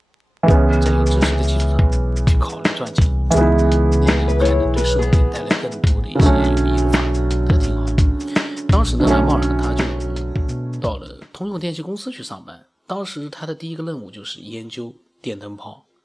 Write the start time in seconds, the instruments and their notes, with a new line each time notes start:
0.43 felt piano E3 G#3
0.48 sub bass C#2, felt piano B3, kick, shaker
0.54 felt piano C#4
0.73 shaker
0.86 closed hi-hat, shaker
1.06 shaker
1.21 finger snap, snare, shaker
1.44 shaker
1.60 closed hi-hat, shaker
1.79 sub bass B1, kick
1.92 shaker
2.16 shaker
2.27 kick, closed hi-hat, shaker
2.49 shaker
2.65 finger snap, snare, shaker
2.86 shaker
2.98 sub bass C2, kick, closed hi-hat, shaker
3.30 felt piano E3 G#3
3.35 sub bass C#2, felt piano B3, shaker
3.41 felt piano E4
3.58 shaker
3.72 closed hi-hat, shaker
3.92 shaker
4.06 nylon-string guitar B3 G#4, finger snap, snare, shaker
4.28 nylon-string guitar B4, shaker
4.41 nylon-string guitar E4 C#5
4.45 closed hi-hat, shaker
4.65 sub bass B1
4.76 nylon-string guitar B4, shaker
4.99 nylon-string guitar B3 G#4, shaker
5.13 kick, closed hi-hat, shaker
5.35 shaker
5.50 finger snap, snare, shaker
5.72 shaker
5.84 sub bass A1, kick, closed hi-hat, shaker
6.15 felt piano C#3 F#3
6.20 sub bass B1, felt piano D3 A3, kick, shaker
6.26 felt piano C#4
6.44 shaker
6.57 closed hi-hat, shaker
6.78 shaker
6.93 finger snap, snare, shaker
7.14 shaker
7.31 closed hi-hat, shaker
7.50 sub bass A1, kick
7.63 shaker
7.87 shaker
7.98 kick, closed hi-hat, shaker
8.20 shaker
8.36 finger snap, snare, shaker
8.57 shaker
8.69 sub bass A#1, kick, closed hi-hat, shaker
9.00 felt piano D3 F#3
9.06 sub bass B1, felt piano A3, shaker
9.10 felt piano C#4
9.29 shaker
9.43 closed hi-hat, shaker
9.63 shaker
9.78 finger snap, snare, shaker
10.00 shaker
10.16 closed hi-hat, shaker
10.36 sub bass B1, kick
10.48 sub bass B2, shaker
10.73 shaker
10.84 sub bass B1, kick, closed hi-hat, shaker
11.06 shaker
11.22 finger snap, snare, shaker
11.42 sub bass B1, shaker
11.55 sub bass A#1, kick, closed hi-hat, shaker
11.78 shaker